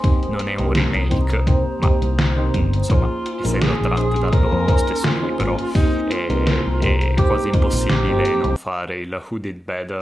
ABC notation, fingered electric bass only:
X:1
M:4/4
L:1/16
Q:"Swing 16ths" 1/4=84
K:Cphr
V:1 name="Fingered electric bass" clef=bass
z3 C,, z C,,4 z2 C,,3 G,,, z | B,,, z2 B,,, z B,,,4 F,, z4 A,,, z | z3 C,, z C,,4 z2 B,,, B,,, G,,, z C,, |]